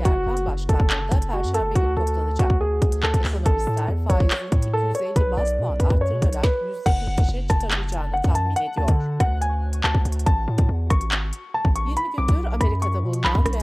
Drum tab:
CC |------------------------------------------------|------------------------------------------------|------------------------------------------------|------------------------------------------------|
HH |x--------x--------x-----x-----x--x--------x-----|x--------x--------x-----------x--x-----x--o-----|x--------x--------x-----x-----x--x--------x-----|x--------x--------x-----------x--x--------------|
CP |------------------------x-----------------------|------------------------------------x-----x-----|------------------------x-----------------------|------------------------------------------------|
SD |------------------------------------------------|------------------------------------------------|------------------------------------------------|------------------------------------o-----------|
BD |o-----------------o--o--------o-----------------|o-----------------o--o--------o--------o--------|o-----------------o--o--------o-----------------|o-----------------o--o--------o-----o-----------|

CC |x-----------------------------------------------|------------------------------------------------|------------------------------------------------|------------------------------------------------|
HH |x--------x--------x--x--x-----x-----------x-----|x--------x--------x-----x--------x--------x-x-x-|x--------x--------x--x--x-----x-----------x-----|x--------x--------x-----x--------x--------x-x---|
CP |------------------------x-----------------------|------------------------------------x-----------|------------------------x-----------------------|------------------------------------x-----------|
SD |------------------r-----------------------------|------------------r-----------------------------|------------------r-----------------------------|------------------r-----------------------r-----|
BD |o--------o--------o--------------------o--------|---------o--------o--------------------o--------|o--------o--------o--------------------o--------|---------o--------o--------------------o--------|